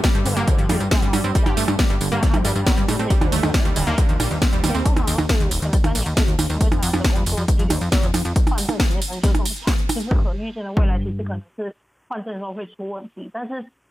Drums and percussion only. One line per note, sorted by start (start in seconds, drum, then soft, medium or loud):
0.04 kick loud
0.04 snare loud
0.04 closed hi-hat medium
0.04 tambourine soft
0.15 closed hi-hat soft
0.15 tambourine soft
0.26 open hi-hat loud
0.26 tambourine medium
0.37 closed hi-hat soft
0.37 tambourine soft
0.48 kick loud
0.48 closed hi-hat medium
0.48 tambourine soft
0.58 closed hi-hat soft
0.58 tambourine soft
0.69 open hi-hat loud
0.69 tambourine medium
0.69 percussion blips medium
0.80 closed hi-hat soft
0.80 tambourine soft
0.91 kick loud
0.91 snare loud
0.91 closed hi-hat medium
0.91 tambourine soft
1.02 closed hi-hat soft
1.02 tambourine soft
1.13 open hi-hat loud
1.13 tambourine medium
1.13 percussion blips medium
1.24 closed hi-hat soft
1.24 tambourine soft
1.35 kick loud
1.35 closed hi-hat medium
1.35 tambourine soft
1.46 closed hi-hat soft
1.46 tambourine soft
1.46 percussion blips medium
1.57 open hi-hat loud
1.57 tambourine medium
1.68 closed hi-hat soft
1.68 tambourine soft
1.68 percussion blips medium
1.79 kick loud
1.79 snare loud
1.79 closed hi-hat medium
1.79 tambourine soft
1.90 closed hi-hat soft
1.90 tambourine soft
2.01 open hi-hat loud
2.01 tambourine medium
2.12 closed hi-hat soft
2.12 tambourine soft
2.23 kick loud
2.23 snare soft
2.23 closed hi-hat medium
2.23 tambourine soft
2.34 closed hi-hat soft
2.34 tambourine soft
2.34 percussion blips medium
2.45 open hi-hat loud
2.45 tambourine medium
2.56 closed hi-hat soft
2.56 tambourine soft
2.67 kick loud
2.67 snare loud
2.67 closed hi-hat medium
2.67 tambourine soft
2.77 closed hi-hat soft
2.77 tambourine soft
2.88 open hi-hat loud
2.88 tambourine medium
2.88 percussion blips medium
2.99 closed hi-hat soft
2.99 tambourine soft
3.10 kick loud
3.10 closed hi-hat medium
3.10 ride medium
3.10 tambourine soft
3.21 closed hi-hat soft
3.21 tambourine soft
3.21 percussion blips medium
3.32 open hi-hat loud
3.32 ride medium
3.32 tambourine medium
3.43 closed hi-hat soft
3.43 tambourine soft
3.43 percussion blips medium
3.54 kick loud
3.54 snare loud
3.54 closed hi-hat medium
3.54 ride medium
3.54 tambourine soft
3.65 closed hi-hat soft
3.65 tambourine soft
3.76 open hi-hat loud
3.76 ride medium
3.76 tambourine medium
3.87 closed hi-hat soft
3.87 tambourine soft
3.98 kick loud
3.98 closed hi-hat medium
3.98 ride medium
3.98 tambourine soft
4.09 closed hi-hat soft
4.09 tambourine soft
4.20 open hi-hat loud
4.20 ride medium
4.20 tambourine medium
4.20 percussion blips medium
4.31 closed hi-hat soft
4.31 tambourine soft
4.42 kick loud
4.42 snare loud
4.42 closed hi-hat medium
4.42 ride medium
4.42 tambourine soft
4.53 closed hi-hat soft
4.53 tambourine soft
4.64 open hi-hat loud
4.64 ride medium
4.64 tambourine medium
4.64 percussion blips medium
4.75 closed hi-hat soft
4.75 tambourine soft
4.86 kick loud
4.86 closed hi-hat medium
4.86 ride medium
4.86 tambourine soft
4.96 closed hi-hat soft
4.96 tambourine soft
4.96 percussion blips medium
5.07 open hi-hat loud
5.07 ride medium
5.07 tambourine medium
5.18 closed hi-hat soft
5.18 tambourine soft
5.18 percussion blips medium
5.29 kick loud
5.29 snare loud
5.29 closed hi-hat medium
5.29 ride medium
5.29 tambourine soft
5.40 closed hi-hat soft
5.40 tambourine soft
5.51 open hi-hat loud
5.51 ride medium
5.51 tambourine medium
5.62 closed hi-hat soft
5.62 tambourine soft
5.73 kick loud
5.73 closed hi-hat medium
5.73 ride medium
5.73 tambourine soft
5.84 closed hi-hat soft
5.84 tambourine soft
5.84 percussion blips medium
5.95 open hi-hat loud
5.95 ride medium
5.95 tambourine medium
6.06 closed hi-hat soft
6.06 tambourine soft
6.17 kick loud
6.17 snare loud
6.17 closed hi-hat medium
6.17 ride medium
6.17 tambourine soft
6.28 closed hi-hat soft
6.28 tambourine soft
6.39 open hi-hat loud
6.39 ride medium
6.39 tambourine medium
6.39 percussion blips medium
6.50 closed hi-hat soft
6.50 tambourine soft
6.61 kick loud
6.61 closed hi-hat loud
6.61 ride medium
6.61 tambourine soft
6.72 closed hi-hat soft
6.72 tambourine soft
6.72 percussion blips medium
6.83 open hi-hat loud
6.83 ride medium
6.83 tambourine medium
6.94 closed hi-hat soft
6.94 tambourine soft
6.94 percussion blips medium
7.04 kick loud
7.04 snare loud
7.04 closed hi-hat loud
7.04 ride medium
7.04 tambourine soft
7.15 closed hi-hat soft
7.15 tambourine soft
7.26 open hi-hat loud
7.26 ride medium
7.26 tambourine medium
7.37 closed hi-hat soft
7.37 tambourine soft
7.48 kick loud
7.48 closed hi-hat loud
7.48 ride medium
7.48 tambourine soft
7.59 closed hi-hat soft
7.59 tambourine soft
7.70 open hi-hat loud
7.70 ride medium
7.70 tambourine medium
7.70 percussion blips medium
7.81 closed hi-hat soft
7.81 tambourine soft
7.92 kick loud
7.92 snare loud
7.92 closed hi-hat loud
7.92 ride medium
7.92 tambourine soft
8.03 closed hi-hat soft
8.03 tambourine soft
8.14 open hi-hat loud
8.14 ride medium
8.14 tambourine medium
8.14 percussion blips medium
8.25 closed hi-hat soft
8.25 tambourine soft
8.36 kick loud
8.36 closed hi-hat loud
8.36 ride medium
8.36 tambourine soft
8.47 closed hi-hat soft
8.47 tambourine soft
8.47 percussion blips medium
8.58 open hi-hat loud
8.58 ride medium
8.58 tambourine medium
8.69 closed hi-hat soft
8.69 tambourine soft
8.69 percussion blips medium
8.80 kick loud
8.80 snare loud
8.80 closed hi-hat loud
8.80 ride medium
8.80 tambourine soft
8.91 closed hi-hat soft
8.91 tambourine soft
9.02 open hi-hat loud
9.02 ride medium
9.02 tambourine medium
9.13 closed hi-hat soft
9.13 tambourine soft
9.24 kick loud
9.24 snare soft
9.24 closed hi-hat loud
9.24 ride medium
9.24 tambourine soft
9.35 closed hi-hat soft
9.35 tambourine soft
9.35 percussion blips medium
9.45 open hi-hat loud
9.45 ride medium
9.45 tambourine medium
9.56 closed hi-hat soft
9.56 tambourine soft
9.67 kick loud
9.67 snare loud
9.67 closed hi-hat loud
9.67 ride medium
9.67 tambourine soft
9.78 closed hi-hat soft
9.78 tambourine soft
9.89 open hi-hat loud
9.89 ride medium
9.89 tambourine medium
9.89 percussion blips medium
10.00 closed hi-hat soft
10.00 tambourine soft
10.11 kick loud
10.77 kick loud